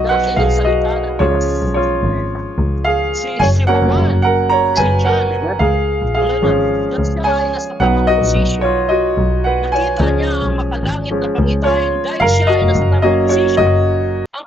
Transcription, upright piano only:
0.00 1.22 F#3 soft
0.00 1.22 B3 soft
0.00 1.22 D#4 medium
0.00 0.66 F#4 medium
0.00 0.64 D#5 medium
0.09 0.36 B4 medium
0.09 0.38 F#5 medium
0.36 0.64 G#4 medium
0.36 0.65 F5 medium
0.64 1.17 F#4 soft
0.64 1.22 D#5 medium
1.19 1.99 F3 soft
1.19 1.99 G#3 soft
1.19 1.99 C#4 soft
1.19 1.72 F4 medium
1.19 1.73 C#5 medium
1.74 2.82 F4 medium
1.74 2.88 C#5 medium
2.84 3.37 G#4 medium
2.84 3.36 F5 medium
3.39 3.47 C#5 medium
3.39 3.46 G#5 medium
3.67 4.05 F#3 soft
3.67 4.05 A#3 soft
3.67 4.05 C#4 medium
3.67 4.20 A#4 medium
3.67 4.21 F#5 medium
4.22 4.30 A#4 medium
4.22 4.29 F#5 medium
4.49 4.58 C#5 medium
4.49 4.56 A#5 medium
4.77 5.04 B4 medium
4.77 5.06 G#5 medium
5.05 5.57 A#4 medium
5.05 5.62 F#5 medium
5.59 6.12 G#4 medium
5.59 6.13 F5 medium
6.14 7.22 G#4 medium
6.14 7.21 F5 medium
6.42 7.76 F3 soft
6.42 7.77 G#3 soft
6.42 7.77 C#4 medium
7.24 7.77 C#5 medium
7.24 7.82 G#5 medium
7.80 8.17 F#3 soft
7.80 8.18 B3 soft
7.80 8.18 D#4 soft
7.80 8.07 B4 medium
7.80 8.09 F#5 medium
8.07 8.60 F#4 medium
8.07 8.59 D#5 medium
8.61 8.89 F4 medium
8.61 8.88 C#5 medium
8.89 9.42 F#4 medium
8.89 9.47 D#5 medium
9.44 9.72 B4 medium
9.44 9.73 F#5 medium
9.72 10.52 C#5 medium
9.72 10.51 G#5 medium
10.01 10.37 F3 soft
10.01 10.38 G#3 soft
10.01 10.38 C#4 medium
11.10 11.35 F3 soft
11.10 11.36 G#3 soft
11.10 11.36 C#4 soft
11.64 12.17 F4 medium
11.64 12.16 C#5 medium
12.20 12.47 A#4 medium
12.20 12.49 F5 medium
12.47 13.00 F#4 medium
12.47 13.01 D#5 medium
13.02 13.82 F#3 medium
13.02 13.82 A#3 soft
13.02 13.82 C#4 medium
13.02 13.30 F#4 medium
13.02 13.29 D#5 medium
13.29 13.57 F#4 medium
13.29 13.59 C#5 medium
13.57 14.26 F#4 medium
13.57 14.26 D#5 loud

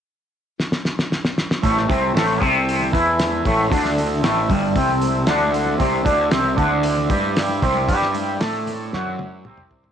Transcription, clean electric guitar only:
1.63 1.88 A2 medium
1.63 1.88 A3 loud
1.88 2.14 C3 medium
1.88 2.14 C4 loud
2.14 2.40 A2 medium
2.14 2.41 A3 medium
2.40 2.92 C3 medium
2.40 2.92 C4 medium
2.92 3.44 E3 medium
2.92 3.44 E4 medium
3.46 3.70 A2 medium
3.46 3.71 A3 loud
3.70 4.22 D3 medium
3.70 4.22 D4 loud
4.23 4.48 A2 medium
4.23 4.48 A3 medium
4.49 4.74 G2 medium
4.49 4.75 G3 medium
4.76 5.27 C3 medium
4.76 5.27 C4 medium
5.27 5.78 D3 medium
5.27 5.79 D4 medium
5.78 6.03 C3 loud
5.78 6.04 C4 medium
6.04 6.30 D3 medium
6.04 6.30 D4 medium
6.31 6.56 C3 medium
6.31 6.56 C4 medium
6.57 7.09 D3 medium
6.57 7.09 D4 medium
7.10 7.61 G3 medium
7.10 7.62 G4 loud
7.62 7.88 C3 medium
7.62 7.88 C4 loud
7.88 8.40 G3 medium
7.88 8.40 G4 loud
8.40 8.92 A3 medium
8.40 8.92 A4 medium
8.94 9.45 F#3 medium
8.94 9.45 F#4 medium
9.47 9.92 C3 medium
9.47 9.92 C4 medium

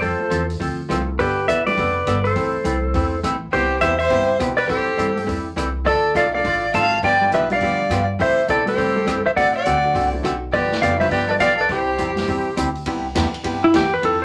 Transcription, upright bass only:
0.02 0.19 F2 medium
0.20 muted upright bass stroke soft
0.31 0.59 E2 loud
0.61 0.89 D2 medium
0.90 1.18 C2 medium
1.19 1.47 G1 medium
1.49 1.77 A1 loud
1.78 2.06 F1 medium
2.07 2.35 G1 loud
2.36 2.53 A1 medium
2.55 muted upright bass stroke soft
2.64 2.93 C2 loud
2.95 3.23 E2 medium
3.23 3.51 A1 medium
3.53 3.80 C2 medium
3.81 4.09 E2 medium
4.10 4.39 G2 medium
4.40 4.68 B2 loud
4.69 4.97 A2 medium
4.97 5.26 G2 medium
5.28 5.56 E2 medium
5.56 5.85 C2 medium
5.86 6.14 D2 medium
6.15 6.43 B1 loud
6.45 6.73 A1 medium
6.74 7.02 G#1 loud
7.03 7.31 G1 medium
7.32 7.60 B1 loud
7.61 7.89 D2 medium
7.89 8.18 G2 medium
8.20 8.48 A2 medium
8.48 8.77 B2 loud
8.78 9.06 C3 medium
9.07 9.24 G2 medium
9.26 muted upright bass stroke soft
9.37 9.64 A2 medium
9.66 9.94 D2 loud
9.96 10.23 C2 medium
10.24 10.52 B1 loud
10.53 10.81 G1 medium
10.82 11.10 F1 loud
11.11 11.39 G1 medium
11.40 11.68 B1 medium
11.69 11.98 C2 medium
11.99 12.27 F2 loud
12.28 12.56 E2 medium
12.57 12.85 D2 medium
12.86 13.14 C2 medium
13.16 13.32 E2 loud
13.33 muted upright bass stroke soft
13.45 13.73 G2 medium
13.74 14.02 E2 loud
14.03 14.24 F2 medium

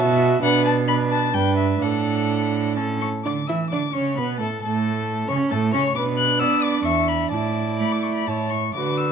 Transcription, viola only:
0.00 0.42 F#4 medium
0.42 0.85 D4 medium
0.88 1.33 D4 medium
1.34 1.81 D4 medium
1.81 2.78 D4 medium
2.77 3.05 C#4 medium
3.25 3.33 D4 medium
3.49 3.57 E4 medium
3.72 3.93 D4 medium
3.93 4.16 C#4 medium
4.18 4.39 B3 medium
4.39 4.47 A3 medium
4.62 5.27 A3 medium
5.28 5.53 C#4 medium
5.51 5.73 A3 medium
5.73 5.81 C#4 medium
5.96 7.35 D4 medium
7.33 8.28 E4 medium
8.29 8.55 E4 medium
8.77 9.12 F#4 medium

